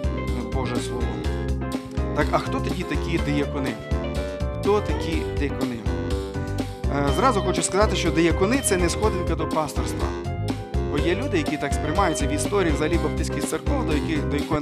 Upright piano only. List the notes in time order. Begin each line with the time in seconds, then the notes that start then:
0.04 C4 D#4 G4 C5
0.52 C4 D#4 G4 C5
0.88 C4 D#4 G4 C5
1.24 C3 C4 F4 G#4 C5
1.61 C4 F4 G#4 C5
1.97 C4 F4 G#4 D#5
2.45 C4 F4 G#4 C5
2.82 C4 F4 G#4 C5
3.18 D3 D4 F#4 A4 C5
3.55 D4 F#4 A4 C5
3.91 D4 F#4 A4 C5
4.40 D4 F#4 A4 C5
4.76 D4 F#4 A4 D5
5.13 G2 B3 D4 G4 B4
5.49 B3 D4 G4 B4
5.86 B3 D4 G4 B4
6.34 B3 D4 G4 B4
6.59 B4 G5
6.83 F4 D5
7.07 C3 C4 D#4 G4 C5
7.44 C4 D#4 G4 C5
7.81 C4 D#4 G4 C5
8.30 C4 D#4 G4 C5
8.67 C4 D#4 G4 C5
9.04 C4 F4 G#4 C5
9.40 C4 F4 G#4 C5
9.76 C4 F4 G#4 B4
10.25 G#4 F5
10.49 B4 G5
10.74 G#4 F5
10.98 G2 B3 D4 G4 B4
11.35 B3 D4 G4 D5
11.71 B3 D4 G4 B4
12.19 B3 D4 G4 B4
12.56 B3 D4 G4 B4
12.93 C3 C4 D#4 G4 C5
13.30 C4 D#4 G4 C5
13.66 C4 D#4 G4 C5
14.15 C4 D#4 G4 B4
14.51 C4 D#4 G4 D5